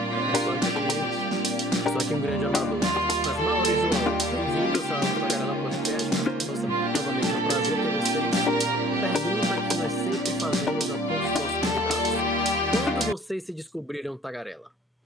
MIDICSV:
0, 0, Header, 1, 7, 480
1, 0, Start_track
1, 0, Key_signature, -2, "major"
1, 0, Tempo, 550459
1, 65, Time_signature, 4, 2, 24, 8
1, 11446, End_track
2, 0, Start_track
2, 0, Title_t, "Violin section"
2, 0, Program_c, 0, 48
2, 71, Note_on_c, 0, 65, 91
2, 514, Note_off_c, 0, 65, 0
2, 551, Note_on_c, 0, 67, 84
2, 1508, Note_off_c, 0, 67, 0
2, 2468, Note_on_c, 0, 65, 92
2, 2913, Note_off_c, 0, 65, 0
2, 2951, Note_on_c, 0, 69, 112
2, 3428, Note_off_c, 0, 69, 0
2, 3429, Note_on_c, 0, 67, 94
2, 3662, Note_off_c, 0, 67, 0
2, 3672, Note_on_c, 0, 67, 100
2, 5073, Note_off_c, 0, 67, 0
2, 5826, Note_on_c, 0, 65, 84
2, 5940, Note_off_c, 0, 65, 0
2, 5948, Note_on_c, 0, 67, 84
2, 6301, Note_on_c, 0, 69, 96
2, 6304, Note_off_c, 0, 67, 0
2, 6782, Note_on_c, 0, 67, 96
2, 6783, Note_off_c, 0, 69, 0
2, 7253, Note_off_c, 0, 67, 0
2, 7263, Note_on_c, 0, 67, 90
2, 7379, Note_off_c, 0, 67, 0
2, 7387, Note_on_c, 0, 70, 98
2, 7719, Note_off_c, 0, 70, 0
2, 7745, Note_on_c, 0, 67, 100
2, 8670, Note_off_c, 0, 67, 0
2, 9663, Note_on_c, 0, 65, 88
2, 9779, Note_off_c, 0, 65, 0
2, 9784, Note_on_c, 0, 67, 94
2, 10137, Note_on_c, 0, 69, 103
2, 10142, Note_off_c, 0, 67, 0
2, 10617, Note_on_c, 0, 67, 105
2, 10621, Note_off_c, 0, 69, 0
2, 11273, Note_off_c, 0, 67, 0
2, 11283, Note_on_c, 0, 67, 57
2, 11338, Note_on_c, 0, 65, 91
2, 11343, Note_off_c, 0, 67, 0
2, 11446, Note_off_c, 0, 65, 0
2, 11446, End_track
3, 0, Start_track
3, 0, Title_t, "Clean electric guitar"
3, 0, Program_c, 1, 27
3, 296, Note_on_c, 1, 62, 106
3, 298, Note_on_c, 1, 67, 104
3, 305, Note_on_c, 1, 70, 107
3, 424, Note_off_c, 1, 62, 0
3, 426, Note_off_c, 1, 67, 0
3, 427, Note_off_c, 1, 70, 0
3, 1619, Note_on_c, 1, 62, 81
3, 1621, Note_on_c, 1, 67, 76
3, 1626, Note_on_c, 1, 70, 83
3, 1740, Note_off_c, 1, 62, 0
3, 1741, Note_off_c, 1, 67, 0
3, 1742, Note_off_c, 1, 70, 0
3, 2215, Note_on_c, 1, 62, 106
3, 2220, Note_on_c, 1, 63, 94
3, 2220, Note_on_c, 1, 65, 96
3, 2224, Note_on_c, 1, 67, 107
3, 2344, Note_off_c, 1, 62, 0
3, 2345, Note_off_c, 1, 63, 0
3, 2346, Note_off_c, 1, 65, 0
3, 2347, Note_off_c, 1, 67, 0
3, 3539, Note_on_c, 1, 62, 68
3, 3543, Note_on_c, 1, 65, 78
3, 3546, Note_on_c, 1, 63, 62
3, 3550, Note_on_c, 1, 67, 85
3, 3660, Note_off_c, 1, 62, 0
3, 3662, Note_off_c, 1, 63, 0
3, 3662, Note_off_c, 1, 65, 0
3, 3664, Note_off_c, 1, 67, 0
3, 4137, Note_on_c, 1, 61, 103
3, 4141, Note_on_c, 1, 65, 103
3, 4143, Note_on_c, 1, 63, 85
3, 4144, Note_on_c, 1, 70, 98
3, 4265, Note_off_c, 1, 61, 0
3, 4266, Note_off_c, 1, 63, 0
3, 4267, Note_off_c, 1, 65, 0
3, 4267, Note_off_c, 1, 70, 0
3, 5460, Note_on_c, 1, 61, 77
3, 5464, Note_on_c, 1, 65, 77
3, 5466, Note_on_c, 1, 63, 64
3, 5470, Note_on_c, 1, 72, 78
3, 5581, Note_off_c, 1, 61, 0
3, 5582, Note_off_c, 1, 63, 0
3, 5583, Note_off_c, 1, 65, 0
3, 5584, Note_off_c, 1, 72, 0
3, 6059, Note_on_c, 1, 62, 113
3, 6065, Note_on_c, 1, 67, 87
3, 6066, Note_on_c, 1, 70, 113
3, 6186, Note_off_c, 1, 62, 0
3, 6187, Note_off_c, 1, 67, 0
3, 6189, Note_off_c, 1, 70, 0
3, 7381, Note_on_c, 1, 62, 85
3, 7384, Note_on_c, 1, 67, 78
3, 7390, Note_on_c, 1, 70, 80
3, 7501, Note_off_c, 1, 62, 0
3, 7503, Note_off_c, 1, 67, 0
3, 7504, Note_off_c, 1, 70, 0
3, 7977, Note_on_c, 1, 62, 105
3, 7982, Note_on_c, 1, 67, 95
3, 7983, Note_on_c, 1, 70, 123
3, 8105, Note_off_c, 1, 62, 0
3, 8106, Note_off_c, 1, 67, 0
3, 8107, Note_off_c, 1, 70, 0
3, 9303, Note_on_c, 1, 62, 81
3, 9310, Note_on_c, 1, 67, 65
3, 9310, Note_on_c, 1, 70, 90
3, 9422, Note_off_c, 1, 62, 0
3, 9424, Note_off_c, 1, 67, 0
3, 9425, Note_off_c, 1, 70, 0
3, 9900, Note_on_c, 1, 62, 103
3, 9904, Note_on_c, 1, 65, 106
3, 9906, Note_on_c, 1, 63, 93
3, 9909, Note_on_c, 1, 67, 100
3, 10026, Note_off_c, 1, 62, 0
3, 10028, Note_off_c, 1, 63, 0
3, 10028, Note_off_c, 1, 65, 0
3, 10029, Note_off_c, 1, 67, 0
3, 11220, Note_on_c, 1, 62, 78
3, 11224, Note_on_c, 1, 65, 80
3, 11226, Note_on_c, 1, 63, 65
3, 11229, Note_on_c, 1, 67, 81
3, 11341, Note_off_c, 1, 62, 0
3, 11342, Note_off_c, 1, 63, 0
3, 11343, Note_off_c, 1, 65, 0
3, 11344, Note_off_c, 1, 67, 0
3, 11446, End_track
4, 0, Start_track
4, 0, Title_t, "String section"
4, 0, Program_c, 2, 48
4, 0, Note_on_c, 2, 58, 68
4, 0, Note_on_c, 2, 67, 58
4, 0, Note_on_c, 2, 74, 73
4, 1947, Note_off_c, 2, 67, 0
4, 1949, Note_off_c, 2, 58, 0
4, 1981, Note_on_c, 2, 51, 62
4, 1981, Note_on_c, 2, 55, 67
4, 1982, Note_on_c, 2, 65, 64
4, 3868, Note_off_c, 2, 74, 0
4, 3883, Note_off_c, 2, 55, 0
4, 3902, Note_on_c, 2, 61, 77
4, 3903, Note_on_c, 2, 58, 69
4, 5788, Note_off_c, 2, 51, 0
4, 5788, Note_off_c, 2, 65, 0
4, 5804, Note_off_c, 2, 61, 0
4, 5823, Note_on_c, 2, 74, 72
4, 5825, Note_on_c, 2, 67, 62
4, 9629, Note_off_c, 2, 58, 0
4, 9630, Note_off_c, 2, 67, 0
4, 9665, Note_on_c, 2, 51, 63
4, 9665, Note_on_c, 2, 55, 67
4, 9667, Note_on_c, 2, 65, 66
4, 11446, Note_off_c, 2, 51, 0
4, 11446, Note_off_c, 2, 55, 0
4, 11446, Note_off_c, 2, 65, 0
4, 11446, Note_off_c, 2, 74, 0
4, 11446, End_track
5, 0, Start_track
5, 0, Title_t, "Analog polysynth"
5, 0, Program_c, 3, 90
5, 0, Note_on_c, 3, 46, 72
5, 0, Note_on_c, 3, 55, 67
5, 0, Note_on_c, 3, 60, 68
5, 0, Note_on_c, 3, 62, 68
5, 0, Note_on_c, 3, 65, 81
5, 1951, Note_off_c, 3, 46, 0
5, 1954, Note_off_c, 3, 55, 0
5, 1956, Note_off_c, 3, 60, 0
5, 1958, Note_off_c, 3, 62, 0
5, 1960, Note_off_c, 3, 65, 0
5, 1973, Note_on_c, 3, 39, 75
5, 1978, Note_on_c, 3, 55, 69
5, 1982, Note_on_c, 3, 58, 66
5, 1986, Note_on_c, 3, 74, 69
5, 1991, Note_on_c, 3, 65, 81
5, 3871, Note_off_c, 3, 39, 0
5, 3873, Note_off_c, 3, 55, 0
5, 3875, Note_off_c, 3, 58, 0
5, 3877, Note_off_c, 3, 74, 0
5, 3880, Note_off_c, 3, 65, 0
5, 3895, Note_on_c, 3, 49, 77
5, 3899, Note_on_c, 3, 56, 69
5, 3902, Note_on_c, 3, 58, 67
5, 3908, Note_on_c, 3, 63, 67
5, 3912, Note_on_c, 3, 65, 82
5, 5792, Note_off_c, 3, 49, 0
5, 5794, Note_off_c, 3, 56, 0
5, 5795, Note_off_c, 3, 58, 0
5, 5798, Note_off_c, 3, 63, 0
5, 5800, Note_off_c, 3, 65, 0
5, 5816, Note_on_c, 3, 46, 72
5, 5819, Note_on_c, 3, 55, 67
5, 5824, Note_on_c, 3, 60, 69
5, 5829, Note_on_c, 3, 62, 68
5, 5833, Note_on_c, 3, 65, 81
5, 9632, Note_off_c, 3, 46, 0
5, 9634, Note_off_c, 3, 55, 0
5, 9636, Note_off_c, 3, 60, 0
5, 9639, Note_off_c, 3, 62, 0
5, 9641, Note_off_c, 3, 65, 0
5, 9657, Note_on_c, 3, 39, 77
5, 9661, Note_on_c, 3, 55, 69
5, 9665, Note_on_c, 3, 58, 70
5, 9670, Note_on_c, 3, 74, 68
5, 9674, Note_on_c, 3, 65, 82
5, 11446, Note_off_c, 3, 39, 0
5, 11446, Note_off_c, 3, 55, 0
5, 11446, Note_off_c, 3, 58, 0
5, 11446, Note_off_c, 3, 65, 0
5, 11446, Note_off_c, 3, 74, 0
5, 11446, End_track
6, 0, Start_track
6, 0, Title_t, "Muted clean electric guitar strokes"
6, 540, Note_on_c, 9, 29, 30
6, 627, Note_off_c, 9, 29, 0
6, 660, Note_on_c, 9, 29, 82
6, 747, Note_off_c, 9, 29, 0
6, 777, Note_on_c, 9, 29, 103
6, 864, Note_off_c, 9, 29, 0
6, 900, Note_on_c, 9, 29, 30
6, 987, Note_off_c, 9, 29, 0
6, 1859, Note_on_c, 9, 29, 30
6, 1947, Note_off_c, 9, 29, 0
6, 2457, Note_on_c, 9, 29, 31
6, 2544, Note_off_c, 9, 29, 0
6, 2581, Note_on_c, 9, 29, 83
6, 2668, Note_off_c, 9, 29, 0
6, 2696, Note_on_c, 9, 29, 106
6, 2783, Note_off_c, 9, 29, 0
6, 2822, Note_on_c, 9, 29, 30
6, 2909, Note_off_c, 9, 29, 0
6, 3782, Note_on_c, 9, 29, 30
6, 3869, Note_off_c, 9, 29, 0
6, 4379, Note_on_c, 9, 29, 32
6, 4466, Note_off_c, 9, 29, 0
6, 4501, Note_on_c, 9, 29, 78
6, 4588, Note_off_c, 9, 29, 0
6, 4618, Note_on_c, 9, 29, 99
6, 4705, Note_off_c, 9, 29, 0
6, 4741, Note_on_c, 9, 29, 30
6, 4828, Note_off_c, 9, 29, 0
6, 5705, Note_on_c, 9, 29, 29
6, 5792, Note_off_c, 9, 29, 0
6, 6299, Note_on_c, 9, 29, 31
6, 6386, Note_off_c, 9, 29, 0
6, 6423, Note_on_c, 9, 29, 78
6, 6510, Note_off_c, 9, 29, 0
6, 6536, Note_on_c, 9, 29, 101
6, 6623, Note_off_c, 9, 29, 0
6, 6663, Note_on_c, 9, 29, 29
6, 6750, Note_off_c, 9, 29, 0
6, 7623, Note_on_c, 9, 29, 30
6, 7710, Note_off_c, 9, 29, 0
6, 8222, Note_on_c, 9, 29, 31
6, 8309, Note_off_c, 9, 29, 0
6, 8345, Note_on_c, 9, 29, 76
6, 8432, Note_off_c, 9, 29, 0
6, 8461, Note_on_c, 9, 29, 109
6, 8548, Note_off_c, 9, 29, 0
6, 8588, Note_on_c, 9, 29, 31
6, 8675, Note_off_c, 9, 29, 0
6, 9545, Note_on_c, 9, 29, 31
6, 9632, Note_off_c, 9, 29, 0
6, 10140, Note_on_c, 9, 29, 31
6, 10227, Note_off_c, 9, 29, 0
6, 10262, Note_on_c, 9, 29, 80
6, 10349, Note_off_c, 9, 29, 0
6, 10376, Note_on_c, 9, 29, 106
6, 10463, Note_off_c, 9, 29, 0
6, 10501, Note_on_c, 9, 29, 31
6, 10588, Note_off_c, 9, 29, 0
6, 11446, End_track
7, 0, Start_track
7, 0, Title_t, "Drums"
7, 303, Note_on_c, 9, 46, 97
7, 390, Note_off_c, 9, 46, 0
7, 540, Note_on_c, 9, 38, 104
7, 627, Note_off_c, 9, 38, 0
7, 783, Note_on_c, 9, 46, 93
7, 871, Note_off_c, 9, 46, 0
7, 1144, Note_on_c, 9, 38, 33
7, 1232, Note_off_c, 9, 38, 0
7, 1262, Note_on_c, 9, 46, 92
7, 1349, Note_off_c, 9, 46, 0
7, 1388, Note_on_c, 9, 46, 56
7, 1475, Note_off_c, 9, 46, 0
7, 1500, Note_on_c, 9, 38, 109
7, 1588, Note_off_c, 9, 38, 0
7, 1743, Note_on_c, 9, 46, 93
7, 1830, Note_off_c, 9, 46, 0
7, 2222, Note_on_c, 9, 46, 99
7, 2309, Note_off_c, 9, 46, 0
7, 2459, Note_on_c, 9, 38, 103
7, 2546, Note_off_c, 9, 38, 0
7, 2701, Note_on_c, 9, 46, 98
7, 2788, Note_off_c, 9, 46, 0
7, 2825, Note_on_c, 9, 46, 58
7, 2912, Note_off_c, 9, 46, 0
7, 3181, Note_on_c, 9, 46, 94
7, 3268, Note_off_c, 9, 46, 0
7, 3417, Note_on_c, 9, 38, 106
7, 3504, Note_off_c, 9, 38, 0
7, 3660, Note_on_c, 9, 46, 97
7, 3748, Note_off_c, 9, 46, 0
7, 4141, Note_on_c, 9, 46, 100
7, 4229, Note_off_c, 9, 46, 0
7, 4378, Note_on_c, 9, 38, 101
7, 4466, Note_off_c, 9, 38, 0
7, 4621, Note_on_c, 9, 46, 99
7, 4708, Note_off_c, 9, 46, 0
7, 4983, Note_on_c, 9, 38, 33
7, 5070, Note_off_c, 9, 38, 0
7, 5102, Note_on_c, 9, 46, 91
7, 5189, Note_off_c, 9, 46, 0
7, 5225, Note_on_c, 9, 46, 57
7, 5312, Note_off_c, 9, 46, 0
7, 5337, Note_on_c, 9, 38, 105
7, 5424, Note_off_c, 9, 38, 0
7, 5582, Note_on_c, 9, 46, 100
7, 5669, Note_off_c, 9, 46, 0
7, 6063, Note_on_c, 9, 46, 93
7, 6150, Note_off_c, 9, 46, 0
7, 6300, Note_on_c, 9, 38, 100
7, 6387, Note_off_c, 9, 38, 0
7, 6543, Note_on_c, 9, 46, 96
7, 6630, Note_off_c, 9, 46, 0
7, 6667, Note_on_c, 9, 46, 55
7, 6755, Note_off_c, 9, 46, 0
7, 7024, Note_on_c, 9, 46, 93
7, 7111, Note_off_c, 9, 46, 0
7, 7261, Note_on_c, 9, 38, 104
7, 7348, Note_off_c, 9, 38, 0
7, 7503, Note_on_c, 9, 46, 93
7, 7591, Note_off_c, 9, 46, 0
7, 7984, Note_on_c, 9, 46, 89
7, 8071, Note_off_c, 9, 46, 0
7, 8219, Note_on_c, 9, 38, 96
7, 8307, Note_off_c, 9, 38, 0
7, 8461, Note_on_c, 9, 46, 93
7, 8548, Note_off_c, 9, 46, 0
7, 8824, Note_on_c, 9, 38, 32
7, 8911, Note_off_c, 9, 38, 0
7, 8943, Note_on_c, 9, 46, 90
7, 9030, Note_off_c, 9, 46, 0
7, 9067, Note_on_c, 9, 46, 55
7, 9155, Note_off_c, 9, 46, 0
7, 9182, Note_on_c, 9, 38, 103
7, 9269, Note_off_c, 9, 38, 0
7, 9424, Note_on_c, 9, 46, 94
7, 9511, Note_off_c, 9, 46, 0
7, 9903, Note_on_c, 9, 46, 89
7, 9991, Note_off_c, 9, 46, 0
7, 10140, Note_on_c, 9, 38, 102
7, 10227, Note_off_c, 9, 38, 0
7, 10384, Note_on_c, 9, 46, 94
7, 10471, Note_off_c, 9, 46, 0
7, 10508, Note_on_c, 9, 46, 52
7, 10595, Note_off_c, 9, 46, 0
7, 10863, Note_on_c, 9, 46, 83
7, 10951, Note_off_c, 9, 46, 0
7, 11101, Note_on_c, 9, 38, 100
7, 11188, Note_off_c, 9, 38, 0
7, 11344, Note_on_c, 9, 46, 87
7, 11431, Note_off_c, 9, 46, 0
7, 11446, End_track
0, 0, End_of_file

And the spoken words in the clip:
É, eu sou fica aqui, difícil. eu sou aqui um grande amador. Mas Mauro e João, bem-vindos ao Tagarela Podcast. Pra nós, novamente, é um prazer ter vocês. Pergunta que nós sempre fazemos a todos os nossos convidados. Quando vocês se descobriram tagarela?